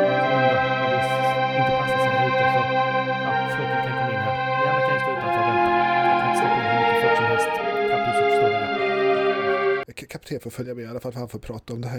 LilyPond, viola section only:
\new Staff \with { instrumentName = "Viola section" } { \time 4/4 \key f \minor \tempo 4 = 48 <c'' e''>4 c''4. bes'8 c''4 | f'4 bes'4 aes'4 g'4 | }